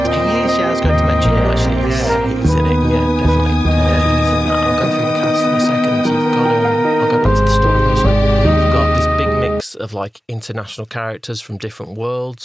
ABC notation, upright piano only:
X:1
M:6/8
L:1/16
Q:3/8=50
K:Ablyd
V:1 name="Upright piano"
z12 | z12 | z8 g f e2 | z12 |]
V:2 name="Upright piano"
[B,,B,CG] B, C G B, C B, G C G B, C | E, _C E C E C E, C E C E C | E, _C E C E C E, C E C E C | A,2 E2 A,2 E4 A,2 |]